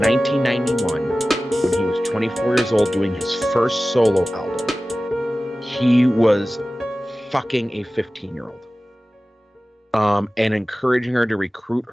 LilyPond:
<<
  \new Staff \with { instrumentName = "Grand piano" } { \time 4/4 \key ges \lydian \tempo 4 = 142 des''4. bes'4 a'4 bes'8 | bes'4. des''4 bes'4 bes'8 | des''4. bes'4 a'4 bes'8 | bes'4. des''4 bes'4 bes'8 |
des''4. bes'4 a'4 bes'8 | bes'4. des''4 bes'4 bes'8 | des''4. bes'4 a'4 bes'8 | }
  \new Staff \with { instrumentName = "Harmonium" } { \clef bass \time 4/4 \key ges \lydian << { bes1~ | bes1~ | bes1 | bes1~ |
bes1 | bes1~ | bes1 | } \\ { <c des>1 | <ges des'>1~ | <ges des'>1 | <c des>1~ |
<c des>1 | <ges des'>1~ | <ges des'>1 | } >> }
  \new DrumStaff \with { instrumentName = "Drums" } \drummode { \time 4/4 hh4 r8 hh16 hh16 hh8. hh16 sn8 hho8 | hh8. hh16 r8 hh8 \tuplet 3/2 { <hh sn>16 r16 r16 hh16 hh16 hh16 } r8 hh8 | hh4 r8 hh16 hh16 hh8. hh16 sn8 hh8 | r4 r4 r4 r4 |
r4 r4 r4 r4 | r4 r4 r4 r4 | r4 r4 r4 r4 | }
>>